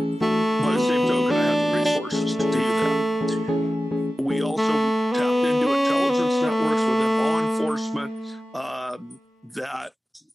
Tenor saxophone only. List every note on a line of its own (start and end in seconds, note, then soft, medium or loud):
0.22 0.78 A3 loud
0.77 1.33 B3 loud
1.31 1.85 D4 loud
1.86 1.98 D4 loud
2.13 3.72 A3 medium
4.58 5.14 A3 loud
5.13 5.69 B3 loud
5.67 6.11 C#4 loud
6.10 6.50 B3 loud
6.49 8.39 A3 loud